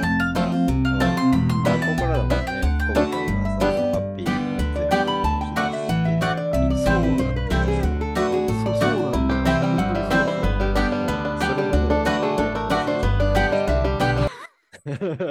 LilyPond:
<<
  \new Staff \with { instrumentName = "Mandolin" } { \time 4/4 \key g \major \tempo 4 = 185 a''8 f''8 r4. f''8 a''8 c'''8 | b''8 c'''8 b''8 a''8 g''8 b'8 e''8 g''8 | fis''8 g''8 a''8 b''2~ b''16 r16 | r4 <b g' d'' g''>8 r4. <b g' d'' g''>8 r8 |
r4 <a fis' d'' fis''>8 r4. <a fis' d'' fis''>8 r8 | r4 <c' e' c'' g''>8 r4. <c' e' c'' g''>8 r8 | r4 <a fis' d'' fis''>8 r4. <a fis' d'' fis''>8 r8 | r4 <c' e' c'' g''>8 r4. <c' e' c'' g''>8 r8 |
r4 <b g' d'' g''>8 r4. <b g' d'' g''>8 r8 | r4 <a fis' d'' fis''>8 r4. <a fis' d'' fis''>8 r8 | r4 <b g' d'' g''>8 r4. <b g' d'' g''>8 r8 | }
  \new Staff \with { instrumentName = "Resonator guitar played with a steel bar" } { \time 4/4 \key g \major r1 | r1 | r2 r8 e''8 d''4 | r2 b'8 d''8 g''8 b''8 |
a''8 g''8 fis''8 e''8 fis''8 e''8 c''8 d''8 | e''8 d''8 c''8 b'8 c''8 b'8 a'8 aes'8 | fis'8 a'8 b'8 aes'8 a'8 d''8 r4 | r8 c''8 e''8 g''8 fis''8 e''8 d''8 c''8 |
b'8 g'8 r4 b'4. g'8 | fis'8 a'8 b'8 aes'8 a'8 bes'8 b'8 c''8 | b'8 d''8 fis''8 ees''8 e''8 g'8 b'8 d''8 | }
  \new Staff \with { instrumentName = "Five-string banjo" } { \time 4/4 \key g \major r4 <a c' f'>8 r4. <a c' f'>8 r8 | r4 <g b e'>8 r4. <g b e'>8 r8 | r4 <a d'>8 r4. <g b d'>8 r8 | r1 |
r1 | r1 | r1 | e'8 g'8 e'8 g8 c'8 g8 c'8 e'8 |
b8 g8 d'8 g8 b8 d'8 g'8 g8 | d'8 d'8 d'8 a8 d'8 a8 d'8 d'8 | b8 d'8 g'8 g8 d'8 g8 d'8 g8 | }
  \new Staff \with { instrumentName = "Steel-string acoustic guitar" } { \time 4/4 \key g \major << { r4 <f a c' f'>8 <c' f'>8 r4 <f a c' f'>8 <c' f'>8 | r4 <e g b e'>8 <b e'>8 r2 | r4 <d a d' fis'>4 r4 <d g b g'>8 <b g'>8 | r4 <d g b g'>4 r4 <d g b g'>4 |
r4 <d a d' fis'>4 r2 | r4 <e g c' e'>8 <c' e'>8 r4 <e g c' e'>4 | r4 <d a d' fis'>8 <d' fis'>8 r4 <d a d' fis'>8 <d' fis'>8 | r4 <e g c' e'>4 r4 <e g c' e'>4 |
r4 <d g b g'>4 r4 <d g b g'>4 | r4 <d a d' fis'>4 r4 <d a d' fis'>4 | r4 <d g b g'>4 r4 <d g b g'>4 | } \\ { f,2 c2 | e,2 b,4 c'4 | d2 g,2 | g,2 d2 |
d2 e4 d4 | c2 g,2 | d2 a,2 | c2 g,2 |
g,2 d2 | d2 a,2 | g,2 d2 | } >> }
  \new Staff \with { instrumentName = "Upright bass" } { \clef bass \time 4/4 \key g \major f,,2 c,2 | e,,2 b,,2 | d,2 g,,2 | g,,2 d,2 |
d,2 a,,2 | c,4 a,,4 b,,4 c,4 | d,2 a,,2 | c,2 g,,2 |
g,,2 d,2 | d,2 a,,2 | g,,2 c,4 b,,4 | }
>>